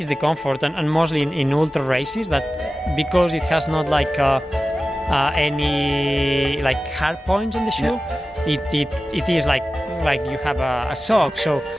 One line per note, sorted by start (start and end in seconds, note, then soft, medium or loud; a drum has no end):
0.07 0.35 E4 medium
0.07 0.35 A4 medium
0.07 0.36 C#5 medium
0.07 0.34 E5 medium
0.07 0.36 A5 medium
0.36 0.50 E4 medium
0.36 0.49 A4 medium
0.36 0.50 E5 medium
0.36 0.48 A5 medium
0.50 0.63 E4 soft
0.50 0.64 A4 soft
0.50 0.64 A5 medium
0.64 0.91 E4 soft
0.64 0.92 A4 medium
0.64 0.90 E5 soft
0.64 0.92 A5 medium
0.91 1.06 E4 medium
0.91 1.06 A4 medium
0.91 1.06 E5 medium
0.91 1.05 A5 medium
1.06 1.19 E4 soft
1.06 1.20 A4 soft
1.06 1.19 A5 soft
1.20 1.47 E4 medium
1.20 1.47 A4 medium
1.20 1.48 C#5 medium
1.20 1.46 E5 medium
1.20 1.48 A5 medium
1.47 1.62 E4 medium
1.47 1.62 A4 medium
1.47 1.61 E5 medium
1.47 1.60 A5 medium
1.61 1.75 E4 soft
1.61 1.75 A4 soft
1.61 1.75 A5 medium
1.75 2.04 E4 medium
1.75 2.04 A4 medium
1.75 2.03 E5 soft
1.75 2.04 A5 medium
2.04 2.17 E4 medium
2.04 2.17 A4 medium
2.04 2.18 E5 medium
2.04 2.16 A5 medium
2.18 2.32 E4 soft
2.18 2.31 A4 soft
2.18 2.31 A5 soft
2.31 2.57 B4 medium
2.31 2.57 D#5 medium
2.31 2.58 D#5 medium
2.31 2.59 F#5 medium
2.31 bombo low medium
2.58 2.72 B4 medium
2.58 3.44 D#5 medium
2.58 2.73 D#5 medium
2.58 3.46 F#5 medium
2.58 2.71 F#5 medium
2.58 bombo low soft
2.72 2.86 D#5 soft
2.72 2.86 F#5 medium
2.86 3.11 B4 medium
2.86 3.12 D#5 soft
2.86 3.13 F#5 medium
2.86 bombo low medium
3.12 3.27 B4 medium
3.12 3.27 D#5 medium
3.12 3.25 F#5 medium
3.12 bombo rim medium
3.12 bombo low medium
3.26 3.40 D#5 soft
3.26 3.41 F#5 soft
3.40 3.67 A4 medium
3.40 3.68 D5 medium
3.40 3.70 D5 medium
3.40 3.69 F5 medium
3.40 bombo low medium
3.44 3.71 F5 loud
3.69 3.83 A4 medium
3.69 3.83 D5 medium
3.69 3.82 F5 medium
3.69 bombo low medium
3.83 3.97 G4 medium
3.83 3.97 C5 medium
3.83 3.96 D5 soft
3.83 3.97 F5 medium
3.96 4.23 A4 medium
3.96 4.36 A4 medium
3.96 4.24 D5 medium
3.96 4.37 D5 medium
3.96 4.25 F5 medium
3.96 bombo low medium
4.25 4.38 A4 medium
4.25 4.38 D5 medium
4.25 4.37 F5 medium
4.25 bombo rim medium
4.25 bombo low medium
4.38 4.51 D5 soft
4.38 4.52 F5 medium
4.52 4.78 E4 medium
4.52 4.79 A4 medium
4.52 4.79 C#5 medium
4.52 4.82 C#5 medium
4.52 4.78 E5 medium
4.52 4.83 E5 loud
4.52 4.79 A5 medium
4.52 bombo low medium
4.79 4.92 E4 medium
4.79 4.92 A4 medium
4.79 4.93 E5 medium
4.79 5.63 E5 loud
4.79 4.91 A5 medium
4.79 5.63 A5 loud
4.79 bombo low medium
4.92 5.05 E4 soft
4.92 5.06 A4 soft
4.92 5.06 A5 medium
5.05 5.33 E4 medium
5.05 5.33 A4 medium
5.05 5.32 E5 soft
5.05 5.33 A5 medium
5.05 bombo low medium
5.33 5.47 E4 medium
5.33 5.47 A4 medium
5.33 5.48 E5 medium
5.33 5.46 A5 medium
5.33 bombo rim medium
5.33 bombo low medium
5.47 5.60 E4 soft
5.47 5.60 A4 soft
5.47 5.60 A5 medium
5.60 5.88 E4 medium
5.60 5.88 A4 medium
5.60 5.89 C#5 medium
5.60 5.88 C#5 medium
5.60 5.87 E5 medium
5.60 5.89 G5 loud
5.60 5.88 A5 medium
5.60 bombo low medium
5.88 6.03 E4 medium
5.88 6.02 A4 medium
5.88 6.03 E5 medium
5.88 6.02 A5 medium
5.88 6.03 A5 medium
5.88 bombo low medium
6.03 6.15 E4 soft
6.03 6.16 A4 soft
6.03 6.20 C5 medium
6.03 6.20 E5 medium
6.03 6.16 A5 soft
6.16 6.43 E4 medium
6.16 6.43 A4 medium
6.16 6.59 A4 medium
6.16 6.59 C#5 medium
6.16 6.43 E5 medium
6.16 6.44 A5 medium
6.16 bombo low medium
6.44 6.58 E4 medium
6.44 6.57 A4 medium
6.44 6.58 E5 medium
6.44 6.57 A5 medium
6.44 bombo rim medium
6.44 bombo low medium
6.58 6.71 E4 soft
6.58 6.72 A4 soft
6.58 6.72 A5 soft
6.58 bombo low medium
6.71 6.97 B4 medium
6.71 6.98 D#5 medium
6.71 6.99 F#5 medium
6.71 bombo low medium
6.99 7.13 B4 medium
6.99 7.13 D#5 medium
6.99 7.12 F#5 medium
6.99 bombo low soft
7.13 7.26 D#5 soft
7.13 7.27 F#5 medium
7.26 7.52 B4 medium
7.26 7.53 D#5 medium
7.26 7.53 F#5 medium
7.26 bombo low medium
7.53 7.68 B4 medium
7.53 7.68 D#5 medium
7.53 7.79 F#5 medium
7.53 7.66 F#5 medium
7.53 7.80 A5 loud
7.53 bombo rim medium
7.53 bombo low medium
7.67 7.81 D#5 soft
7.67 7.82 F#5 medium
7.80 8.08 A4 medium
7.80 8.06 D5 medium
7.80 8.09 D5 medium
7.80 8.10 F5 medium
7.80 8.07 G5 loud
7.80 bombo low medium
8.08 8.23 A4 medium
8.08 8.15 C5 medium
8.08 8.23 D5 medium
8.08 8.16 F5 medium
8.08 8.22 F5 medium
8.08 bombo low soft
8.23 8.36 D5 soft
8.23 8.37 F5 medium
8.35 8.74 A4 medium
8.35 8.64 A4 medium
8.35 8.75 D5 medium
8.35 8.64 D5 medium
8.35 8.65 F5 medium
8.35 bombo low medium
8.65 8.78 A4 medium
8.65 8.77 D5 medium
8.65 8.75 F5 medium
8.65 bombo low medium
8.77 8.91 D5 soft
8.77 8.91 F5 soft
8.90 9.18 E4 medium
8.90 8.96 A4 medium
8.90 9.19 A4 medium
8.90 9.19 C#5 medium
8.90 8.98 C#5 medium
8.90 9.18 E5 medium
8.90 9.20 A5 medium
8.90 bombo low medium
9.18 9.33 E4 medium
9.18 9.32 A4 medium
9.18 9.70 C#5 medium
9.18 9.70 E5 medium
9.18 9.33 E5 medium
9.18 9.32 A5 medium
9.18 bombo low medium
9.33 9.46 E4 soft
9.33 9.46 A4 soft
9.33 9.47 A5 medium
9.46 9.73 E4 medium
9.46 9.74 A4 medium
9.46 9.73 E5 medium
9.46 9.75 A5 medium
9.46 bombo low medium
9.74 9.88 E4 medium
9.74 9.87 A4 medium
9.74 10.03 C5 medium
9.74 9.88 E5 medium
9.74 10.04 E5 medium
9.74 9.86 A5 medium
9.74 bombo rim medium
9.74 bombo low medium
9.87 10.01 E4 soft
9.87 10.00 A4 soft
9.87 10.01 A5 medium
10.00 10.27 A4 medium
10.00 10.84 A4 medium
10.00 10.28 D5 medium
10.00 10.84 D5 medium
10.00 10.29 F5 medium
10.00 bombo low medium
10.28 10.42 A4 medium
10.28 10.42 D5 medium
10.28 10.41 F5 medium
10.28 bombo rim medium
10.42 10.56 D5 soft
10.42 10.56 F5 medium
10.42 bombo low medium
10.56 10.81 A4 medium
10.56 10.83 D5 medium
10.56 10.83 F5 medium
10.56 bombo low medium
10.82 10.97 A4 medium
10.82 10.97 D5 medium
10.82 10.95 F5 medium
10.82 bombo rim medium
10.82 bombo low medium
10.96 11.10 D5 soft
10.96 11.10 F5 medium
11.10 11.38 G4 medium
11.10 11.37 A#4 medium
11.10 11.38 D5 medium
11.10 11.37 G5 medium
11.10 11.38 A#5 medium
11.37 11.77 A#4 medium
11.37 11.51 A#4 medium
11.37 11.77 D5 medium
11.37 11.51 D5 medium
11.37 11.52 G5 medium
11.37 11.49 A#5 medium
11.51 11.64 A#4 soft
11.51 11.64 D5 soft
11.51 11.65 A#5 medium
11.65 11.77 A#4 medium
11.65 11.77 D5 medium
11.65 11.77 G5 medium
11.65 11.77 A#5 medium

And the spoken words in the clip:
is the comfort and, and mostly in, in ultra races that because it has not like uh, uh, any like hard points on the shoe it, it it is like like you have a, a sock so